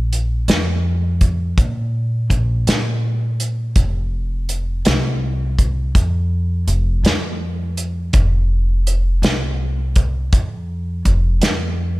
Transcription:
Already playing: A#1
0.13 closed hi-hat
0.48 F2, snare, closed hi-hat
1.21 kick, closed hi-hat
1.58 A#2, kick, closed hi-hat
2.30 A#1, kick, closed hi-hat
2.67 A#2, snare, closed hi-hat
3.40 closed hi-hat
3.76 F1, kick, closed hi-hat
4.49 closed hi-hat
4.85 C2, snare, closed hi-hat
5.59 kick, closed hi-hat
5.95 F2, kick, closed hi-hat
6.67 F1, closed hi-hat
7.03 F2, snare, closed hi-hat
7.77 closed hi-hat
8.13 F1, kick, closed hi-hat
8.87 closed hi-hat
9.22 C2, snare, closed hi-hat
9.96 kick, closed hi-hat
10.32 F2, kick, closed hi-hat
11.05 F1, kick, closed hi-hat
11.41 F2, snare, closed hi-hat

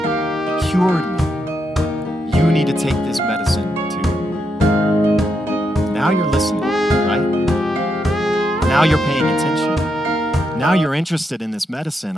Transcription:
0.03 D#3 A#3 D#4 G4 F5
0.47 D#5
0.61 D#3 A#3 D#4 G4, cajon bass, cajon slap
0.89 A#3 D#4 G4 F5
1.18 D#3 A#3 D#4 G4, cajon bass, cajon slap
1.47 D#5
1.76 D#3 A#3 D#4 G4, cajon bass, cajon slap
2.05 A#3 D#4 G4
2.32 F3 G#3 C#4 G#4 F5, cajon bass
2.76 D#5
2.89 F3 G#3 C#4 G#4, cajon bass, cajon slap
3.18 G#3 C#4 G#4 F5
3.46 F3 G#3 C#4 G#4, cajon bass, cajon slap
3.76 C#5
4.04 F3 G#3 C#4 G#4, cajon bass, cajon slap
4.32 G#3 C#4 G#4
4.60 G#2 D#3 G#3 C4 D#4 G#4 F5, cajon bass
5.04 D#5
5.18 G#3 C4 D#4 G#4, cajon bass, cajon slap
5.46 G#3 C4 D#4 G#4 D#5
5.75 G#3 C4 D#4 G#4, cajon bass
6.05 C5
6.32 G#3 C4 D#4 G#4, cajon bass, cajon slap
6.61 G#3 C4 D#4 G#4
6.90 F2 C3 F3 G#3 C4 G#4 F5, cajon bass
7.33 D#5
7.47 F3 G#3 C4 G4 G#4, cajon bass, cajon slap
7.75 F3 G#3 C4 G#4 F5
8.03 F3 G#3 C4 G#4, cajon bass, cajon slap
8.33 C5
8.61 F3 G#3 C4 G#4 C5, cajon bass, cajon slap
8.90 A#3 D#4 G4, cajon bass
9.19 D#3 A#3 D#4 G4 A#4 F5
9.62 D#5
9.77 D#3 A#3 D#4 G4 A#4, cajon bass, cajon slap
10.05 A#3 D#4 G4 F5
10.33 D#3 A#3 D#4 G4, cajon bass, cajon slap
10.62 D#5

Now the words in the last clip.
it cured me. You need to take this medicine too. Now you're listening, right? Now you're paying attention. Now you're interested in this medicine.